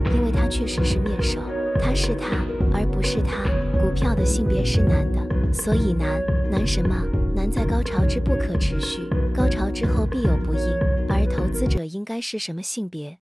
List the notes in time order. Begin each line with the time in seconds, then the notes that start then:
Already playing: A#4
0.05 B1 B3 D#4 F#4 A#4 B4, cross-stick, clap, shaker
0.22 shaker
0.34 B3 D#4 F#4 A#4 C#5, kick, shaker
0.50 shaker
0.63 G#4 B4, shaker
0.77 A#1 B3 D#4 F#4 A#4 B4 C#5, cross-stick, shaker
0.91 F#4 B4, kick, shaker
1.06 cross-stick, shaker
1.19 B3 D#4 F#4 A#4, kick, cross-stick, open hi-hat, shaker
1.34 shaker
1.47 B3 D#4 F#4 A#4 C#5, shaker
1.63 shaker
1.75 F#1 G#4 B4, cross-stick, shaker
1.91 B3 D#4 E4 F#4 G#4 A#4, shaker
2.04 cross-stick, shaker
2.20 B4, shaker
2.32 B3 D#4 F#4 A#4, kick, cross-stick, clap, shaker
2.48 A#4, shaker
2.60 F#1 F#3 B3 C#4 F#4 B4, kick, shaker
2.76 shaker
2.89 A#4 C#5, shaker
3.04 B3 C#4 F#4 A#4 B4 C#5, cross-stick, shaker
3.17 F#4 B4, kick, shaker
3.33 B4, cross-stick, shaker
3.45 F#1 B3 C#4 F#4 B4 C#5, kick, cross-stick, clap, open hi-hat, shaker
3.61 shaker
3.74 F#1 B3 C#4 F#4 B4 C#5, kick, shaker
3.90 shaker
4.01 G#4 B4, kick, cross-stick, shaker
4.18 B1 B3 C#4 E4 F#4 G#4 B4, shaker
4.30 high tom, shaker
4.46 G#1 B4, shaker
4.58 B3 C#4 F#4 G#4 B4, mid tom, open hi-hat, shaker
4.74 A#1 C#5, floor tom, shaker
4.87 B1 B3 D#4 F#4 A#4 C#5, kick, shaker
5.03 shaker
5.16 shaker
5.30 A#1 B3 D#4 F#4 A#4 B4, cross-stick, shaker
5.43 kick, shaker
5.59 cross-stick, shaker
5.72 B1 B3 D#4 F#4 A#4, kick, cross-stick, shaker
5.87 shaker
6.00 B3 D#4 F#4 A#4 C#5, shaker
6.16 shaker
6.28 B1, cross-stick, shaker
6.44 B3 D#4 F#4 A#4, shaker
6.57 F#1, cross-stick, shaker
6.73 B4, shaker
6.85 D#1 C#4 D#4 F#4 A#4, kick, cross-stick, shaker
7.01 A#4, shaker
7.13 D#1 C#4 D#4 F#4 A#4, kick, shaker
7.29 shaker
7.42 shaker
7.57 F#1 C#4 D#4 F#4 A#4, cross-stick, shaker
7.70 kick, shaker
7.86 A#4, cross-stick, shaker
7.98 A#1 C#4 D#4 F#4 A#4 C#5, kick, shaker
8.14 shaker
8.26 C#4 D#4 F#4 A#4 C#5, kick, shaker
8.43 shaker
8.54 F#1, kick, cross-stick, shaker
8.70 C#4 D#4 F#4 A#4, shaker
8.83 A#4, cross-stick, shaker
8.99 shaker
9.11 B1 B3 D#4 F#4 A#4 B4, cross-stick, shaker
9.27 shaker
9.39 B3 D#4 F#4 A#4 C#5, kick, shaker
9.56 shaker
9.69 shaker
9.83 B1 B3 D#4 F#4 A#4 B4, cross-stick, shaker
9.96 kick, shaker
10.12 cross-stick, shaker
10.24 A#1 B3 D#4 F#4 A#4, kick, cross-stick, shaker
10.40 shaker
10.53 B3 D#4 F#4 A#4 C#5, shaker
10.69 shaker
10.81 B1, cross-stick, shaker
10.96 B3 D#4 F#4 A#4, shaker
11.09 B1, cross-stick, shaker
11.26 B4, shaker
11.38 G#1 B3 D#4 F#4 A#4, kick, cross-stick, shaker
11.54 A#4, shaker
11.66 F#1 B3 C#4 F#4 B4, kick, shaker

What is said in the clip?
因为它确实是面首，它是它，而不是它。股票的性别是男的，所以难难什么？难在高潮之不可持续，高潮之后必有不应。而投资者应该是什么性别？